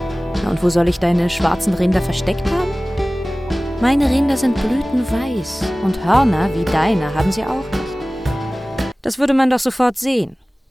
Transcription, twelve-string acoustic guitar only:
0.09 E2 B2 E3 G3 B3 E4
0.35 E3 G3 B3 E4
1.13 E3 G3 B3 E4
1.40 E3 G3 B3 E4
1.92 E3 C4 D4 G4
2.18 E3 C4 D4 G4
2.45 E3 C4 D4 G4
2.71 C4 D4 G4
3.24 C4 D4 G4
3.50 E3 C4 D4 G4
3.77 C4 D4 G4
4.03 D3 F#3 A3 D4 E4
4.29 D3 F#3 A3 D4 E4
4.56 F#3 A3 D4 E4
4.82 A3 D4 E4
5.35 A3 D4 E4
5.61 F#3 A3 D4 E4
5.87 A3 D4 E4
6.13 G3 B3 D4 A4
6.40 G3 B3 D4 A4
6.66 G3 B3 D4 A4
7.45 B3 D4 A4
7.72 G3 B3 D4 A4
8.25 A2 E3 G3 C4 E4
8.52 A2 E3 G3 C4 E4
8.78 E3 G3 C4 E4

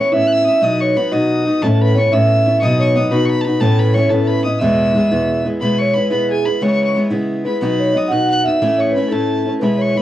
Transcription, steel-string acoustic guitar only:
Already playing: E3 B3 C#4 E4
0.12 A2 E3 B3 C#4 E4
0.46 B3 C#4 E4
0.61 B2 F#3 B3 D#4 F#4
0.95 F#3 B3 D#4 F#4
1.12 B2 F#3 B3 D#4 F#4
1.45 B3 D#4 F#4
1.61 A2 E3 B3 C#4 E4
1.95 E3 B3 C#4 E4
2.11 A2 E3 B3 C#4 E4
2.46 B3 C#4 E4
2.62 B2 F#3 B3 D#4 F#4
2.95 F#3 B3 D#4 F#4
3.11 B2 F#3 B3 D#4 F#4
3.45 B3 D#4 F#4
3.60 A2 E3 B3 C#4 E4
3.95 E3 B3 C#4 E4
4.10 A2 E3 B3 C#4 E4
4.45 B3 C#4 E4
4.60 E2 B2 E3 G#3 B3 E4
4.94 E3 G#3 B3 E4
5.11 E2 B2 E3 G#3 B3 E4
5.44 E3 G#3 B3 E4
5.61 E2 B2 E3 G#3 B3 E4
5.94 E3 G#3 B3 E4
6.10 E2 B2 E3 G#3 B3 E4
6.46 E3 G#3 B3 E4
6.61 C#3 E3 G#3 B3 E4
6.95 E3 G#3 B3 E4
7.10 C#3 E3 G#3 B3 E4
7.45 G#3 B3 E4
7.61 B2 F#3 B3 D#4 F#4
7.95 F#3 B3 D#4 F#4
8.11 B2 F#3 B3 D#4 F#4
8.45 B3 D#4 F#4
8.61 A2 E3 A3 C#4 E4
8.95 E3 A3 C#4 E4
9.11 A2 E3 A3 C#4 E4
9.45 A3 C#4 E4
9.61 E2 B2 E3 G#3 B3 E4
9.96 E3 G#3 B3

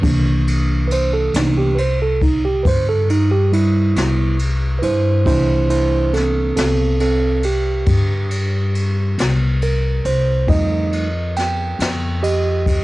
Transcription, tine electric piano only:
0.01 E3 A#3 D4
0.88 B4
0.92 C5
1.13 A4
1.34 E3 A#3 D4 D#4
1.58 G4
1.75 B4
1.79 C5
2.02 A4
2.23 D#4
2.45 G4
2.63 B4 C5
2.89 A4
3.10 D#4
3.31 G4
3.52 G3 E4
4.79 E4 B4
4.84 C5
5.25 E3 A#3 D4 E4 C5
5.70 E4 C5
6.13 C4 A4
6.56 C4 A4
7.00 C4 A4
7.45 G4
9.63 A#4
10.06 C5
10.47 G3 A3 D#4 D#5
11.37 G5
12.23 G4 D#5

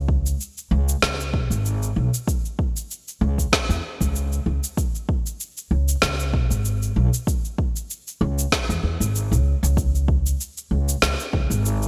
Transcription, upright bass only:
Already playing: C#2
0.71 C#2
1.03 C#2
1.34 B1
1.50 G#1
1.96 B1
3.21 C#2
3.69 E2
4.01 C#2
4.46 C#2
5.71 C#2
6.02 C#2
6.33 B1
6.51 G#1
6.96 B1
8.21 C#2
8.69 E2
8.83 E2
9.00 G#1
9.31 C#2
9.63 C#2
10.71 C#2
11.02 C#2
11.33 C#2
11.50 G#1

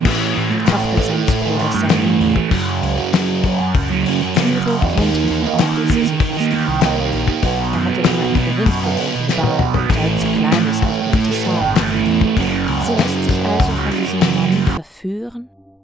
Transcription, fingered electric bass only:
0.05 A2
0.37 A2
0.67 A2
1.28 A2
1.74 G2
2.20 E2
2.51 F#2
2.82 C#2
3.13 F#3
3.75 C#2
4.82 E2
4.98 D#2
5.30 D#2
5.60 D#3
6.20 D#3
6.68 C2
7.13 A#1
7.43 B1
7.75 F#2
8.05 B2
8.66 F#2
9.74 B1
9.90 A1
10.21 A1
10.52 A2
11.13 A2
11.61 G1
12.06 E2
12.37 F#1
12.68 C#2
12.98 F#2
13.60 C#2
14.67 F#1

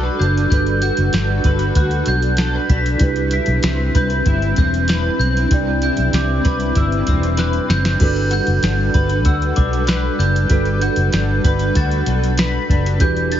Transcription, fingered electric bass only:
0.20 F#1
0.51 G1
0.98 F#1
1.13 G1
1.44 G1
1.76 D2
2.07 B1
2.69 B1
3.00 C2
3.48 B1
3.63 C2
3.95 C2
4.26 G1
4.58 E1
5.19 B1
5.51 C2
5.98 B1
6.13 C2
6.45 C2
6.76 G1
7.07 E1
7.69 F#1
8.01 G1
8.47 F#1
8.63 G1
8.95 G1
9.26 D2
9.58 B1
10.19 F#1
10.50 G1
10.97 F#1
11.13 G1
11.44 G1
11.75 D2
12.07 B1
12.69 F#1
13.00 E1

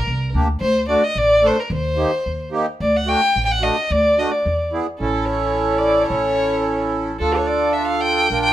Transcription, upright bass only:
0.07 C2
0.34 D2
0.61 D2
1.15 A1
1.70 D#2
2.26 D#2
2.80 D2
3.36 A1
3.90 D2
4.46 E2
5.00 A1
6.10 A1
7.20 D2
8.30 A#1

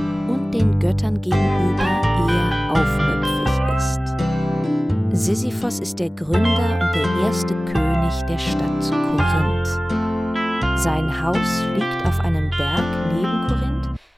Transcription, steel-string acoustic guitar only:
Already playing: G2 E3 G3 D4 E4
0.60 G2
1.31 D3 G3 B3 G4
1.77 B3 G4
2.03 D3
2.75 D3 G3 B3 G4
3.47 C3
4.19 E3 G3 D4 E4
4.63 D4 E4
4.89 A2
5.61 G2
6.33 F2
7.04 F3 G3 C4 F4
7.76 C3
8.46 E3 G3 D4 E4
8.92 D4 E4
9.18 F2
9.89 F3 A3 C4
10.61 C3
11.34 F3 A3 C4 F4
11.79 C4 F4
12.06 F2
12.77 F3 A3 C4 F4
13.49 E2

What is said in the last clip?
und den Göttern gegenüber eher aufmüpfig ist. Sisyphos ist der Gründer und der erste König der Stadt Korinth. Sein Haus liegt auf einem Berg neben Korinth,